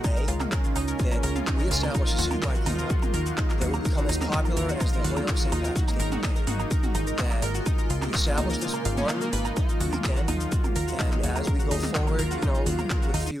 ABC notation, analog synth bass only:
X:1
M:4/4
L:1/8
Q:1/4=126
K:Ebm
V:1 name="Analog synth bass" clef=bass
z D,, z D,, z D,, z D,, | z E,, z E,, z E,, z E,, | z E,, z E,, z E,, z E,, | z A,,, z A,,, z A,,, z A,,, |
z D,, z D,, z A,,, z A,,, | z E,, z E,, z E,, z E,, | z E,, z E,, z E,, z E,, |]